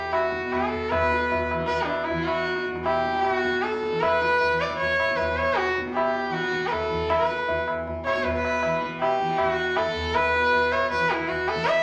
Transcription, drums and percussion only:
0.13 tabla na medium
0.32 tabla ke medium
0.53 tabla na medium
0.53 tabla ge medium
0.72 tabla ge soft
0.92 tabla na medium
0.92 tabla ge medium
1.12 tabla te medium
1.32 tabla tin medium
1.32 tabla ge medium
1.51 tabla na medium
1.61 tabla ke medium
1.69 tabla tin medium
1.69 tabla ge medium
1.89 tabla na medium
2.08 tabla tin medium
2.08 tabla ge medium
2.27 tabla na medium
2.46 tabla te medium
2.56 tabla te medium
2.66 tabla ke medium
2.76 tabla te medium
2.86 tabla na medium
3.05 tabla ke medium
3.15 tabla te medium
3.24 tabla na medium
3.45 tabla ke medium
3.64 tabla te medium
3.74 tabla te medium
3.83 tabla ke medium
3.93 tabla te medium
4.03 tabla na loud
4.03 tabla ge medium
4.22 tabla te medium
4.41 tabla tin medium
4.41 tabla ge medium
4.61 tabla na medium
4.71 tabla ke medium
4.80 tabla tin medium
4.80 tabla ge medium
5.00 tabla na medium
5.09 tabla ke medium
5.19 tabla tin medium
5.19 tabla ge medium
5.39 tabla na medium
5.58 tabla te medium
5.68 tabla te medium
5.78 tabla ke medium
5.88 tabla te medium
5.97 tabla na medium
6.16 tabla te medium
6.34 tabla te medium
6.44 tabla te medium
6.53 tabla ke medium
6.62 tabla te medium
6.72 tabla na medium
6.72 tabla ge medium
6.91 tabla ge medium
7.10 tabla na loud
7.10 tabla ge medium
7.29 tabla te medium
7.48 tabla tin medium
7.48 tabla ge medium
7.68 tabla na medium
7.87 tabla tin medium
7.87 tabla ge medium
8.07 tabla na medium
8.16 tabla ke medium
8.25 tabla tin medium
8.25 tabla ge medium
8.45 tabla na medium
8.63 tabla na medium
8.82 tabla ke medium
9.02 tabla na medium
9.20 tabla ke medium
9.29 tabla te medium
9.38 tabla na medium
9.38 tabla ge medium
9.58 tabla te soft
9.77 tabla na medium
9.77 tabla ge medium
9.95 tabla ge medium
10.15 tabla na loud
10.15 tabla ge medium
10.34 tabla te medium
10.53 tabla tin medium
10.53 tabla ge medium
10.72 tabla na medium
10.90 tabla tin medium
10.90 tabla ge medium
11.10 tabla na medium
11.19 tabla ke medium
11.29 tabla tin medium
11.29 tabla ge medium
11.47 tabla na medium
11.56 tabla ke medium
11.66 tabla na medium

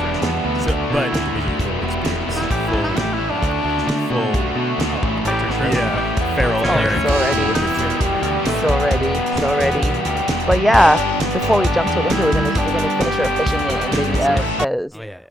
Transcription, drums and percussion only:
0.13 snare soft
0.22 snare loud
0.22 closed hi-hat medium
0.68 kick loud
0.68 closed hi-hat medium
1.14 snare loud
1.14 closed hi-hat medium
1.48 kick medium
1.59 kick medium
1.59 closed hi-hat medium
2.05 snare loud
2.05 closed hi-hat medium
2.41 snare soft
2.51 kick loud
2.51 closed hi-hat medium
2.73 kick medium
2.97 snare loud
2.97 closed hi-hat medium
3.42 kick loud
3.42 closed hi-hat medium
3.78 snare soft
3.89 snare loud
3.89 closed hi-hat medium
4.34 kick loud
4.34 closed hi-hat medium
4.80 snare loud
4.80 closed hi-hat medium
5.03 kick loud
5.25 closed hi-hat medium
5.50 snare soft
5.72 snare loud
5.72 closed hi-hat medium
6.17 kick loud
6.17 closed hi-hat medium
6.40 kick medium
6.64 snare medium
6.74 high tom medium
6.86 mid tom medium
6.97 floor tom medium
7.08 kick loud
7.08 crash loud
7.32 closed hi-hat medium
7.55 snare loud
7.55 closed hi-hat loud
7.67 closed hi-hat soft
7.78 closed hi-hat medium
7.90 closed hi-hat soft
8.01 kick loud
8.01 closed hi-hat medium
8.23 closed hi-hat medium
8.46 snare loud
8.46 closed hi-hat medium
8.58 closed hi-hat soft
8.69 kick loud
8.69 closed hi-hat medium
8.80 closed hi-hat soft
8.91 kick loud
8.91 closed hi-hat medium
9.03 closed hi-hat soft
9.15 closed hi-hat medium
9.26 closed hi-hat soft
9.37 snare loud
9.37 closed hi-hat medium
9.48 closed hi-hat soft
9.60 snare soft
9.60 closed hi-hat medium
9.71 closed hi-hat soft
9.83 kick loud
9.83 closed hi-hat loud
9.94 closed hi-hat soft
10.05 closed hi-hat medium
10.17 closed hi-hat soft
10.28 snare loud
10.28 closed hi-hat loud
10.40 closed hi-hat medium
10.51 kick medium
10.51 closed hi-hat medium
10.74 kick loud
10.74 crash loud
10.97 closed hi-hat medium
11.20 snare loud
11.20 closed hi-hat medium
11.31 closed hi-hat medium
11.42 snare soft
11.42 closed hi-hat medium
11.53 closed hi-hat soft
11.64 kick loud
11.64 closed hi-hat loud
11.87 closed hi-hat medium
12.10 snare loud
12.10 closed hi-hat loud
12.22 closed hi-hat soft
12.32 kick medium
12.32 closed hi-hat medium
12.45 closed hi-hat soft
12.55 kick loud
12.55 closed hi-hat medium
12.68 closed hi-hat soft
12.79 closed hi-hat medium
12.90 closed hi-hat soft
13.01 snare loud
13.01 closed hi-hat loud
13.12 closed hi-hat soft
13.24 closed hi-hat medium
13.36 closed hi-hat soft
13.47 kick loud
13.47 closed hi-hat loud
13.59 closed hi-hat soft
13.70 closed hi-hat medium
13.81 closed hi-hat soft
13.92 snare loud
13.92 closed hi-hat medium
14.04 closed hi-hat medium
14.14 kick medium
14.14 closed hi-hat medium
14.37 kick loud
14.37 crash loud
14.60 closed hi-hat medium

